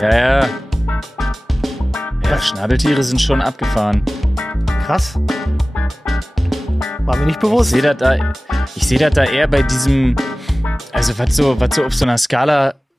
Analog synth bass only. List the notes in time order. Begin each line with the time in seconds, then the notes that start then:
0.28 A1
0.73 A1
1.20 G1
1.50 F1
1.64 C2
1.80 C2
2.11 E1
2.25 F1
2.71 A1
3.16 A1
3.63 G1
3.93 F1
4.07 C2
4.23 C2
4.54 A1
4.68 A#1
5.15 D2
5.46 D2
5.77 C2
6.07 A#1
6.38 F2
6.52 D2
6.68 D2
6.99 A1
7.13 A#1
7.59 D2
8.05 D2
8.52 C2
8.82 A#1
8.96 F2
9.12 F2
9.43 E1
9.57 F1
10.04 A1
10.49 A1
10.96 G1
11.27 F1
11.41 C2
11.58 C2
11.88 E1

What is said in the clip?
Ja, ja. Ja, Was? Schnabeltiere sind schon abgefahren. Krass. War mir nicht Ich bewusst. sehe das da, ich sehe das da eher bei diesem, also was so, was so auf so einer Skala,